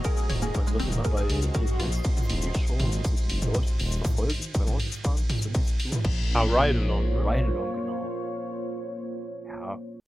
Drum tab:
CC |----------------|----------------|----------------|x---------------|
RD |x---x---x---x---|x---x---x---x---|x---x---x---x---|----------------|
HH |--o---o---o---o-|--o---o---o---o-|--o---o---o---o-|----------------|
SH |xx-xxx-xxx-xxx-x|xx-xxx-xxx-xxx-x|xx-xxx-xxx-xxx-x|----------------|
T2 |--o----o----o---|-o----o----o----|o----o----o----o|----------------|
BD |o---o---o---o---|o---o---o---o---|o---o---o---o---|o---------------|

CC |----------------|
RD |----------------|
HH |----------------|
SH |----------------|
T2 |----------------|
BD |----------------|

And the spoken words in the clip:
Ich meine, sowas wird man bei, hier, wie heißt die WWE-Show, wo sie die Leute verfolgen beim Autofahren zur nächsten Tour? Ah, Ride Along, ne? Ride Along, genau. Ja,